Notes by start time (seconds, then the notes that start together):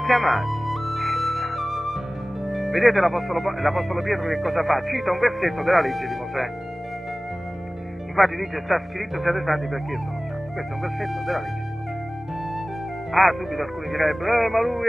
Already playing: D2 B3 D4 A4 B4 D5 F5 C6
0.12 A4
0.33 A2 B5
0.55 B3
0.75 A4 E6
0.96 D5
1.15 B4
1.36 F5
1.55 D5 D6
1.76 A4
1.95 C2
2.15 D4
2.35 A4 D5
2.54 D5
2.75 A4
2.95 D5
3.16 A4 F5
3.37 E4
3.57 G2 E5
3.78 D4
3.97 A4 D5
4.22 D5
4.45 A4
4.69 D5
4.94 A4 C5
5.20 E4
5.44 A#1 G5
5.69 D4
5.92 A4
6.14 D5
6.36 A4 F5
6.61 F5
6.84 D5
7.07 A4
7.30 F2
7.54 D4
7.76 A4
7.99 D5
8.22 A4
8.45 F5
8.66 D5
8.89 A4
9.10 D2 C5
9.50 F4 D5
9.62 E5
9.72 F5
9.81 G5
9.88 A2 B5
9.95 A5
10.02 G5
10.10 F5
10.19 E5
10.29 D4 D5
10.49 F5
10.68 A2 G5
11.08 F4
11.48 A2
11.87 D4 F5
12.09 G5
12.26 A1 A5
12.68 G4 G5
12.89 F5
13.06 E2 E5
13.27 C5
13.45 E4 D5
13.66 B4
13.83 E2 C5
14.23 G4 D5
14.43 B4
14.62 E2 C5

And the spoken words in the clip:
chiamati è santo. Vedete l'Apostolo, l'Apostolo Pietro che cosa fa? Cita un versetto della legge di Mosè. Infatti dice, sta scritto, siate santi perché io sono santo. Questo è un versetto della legge di Mosè. Ah, subito alcuni direbbero, eh, ma lui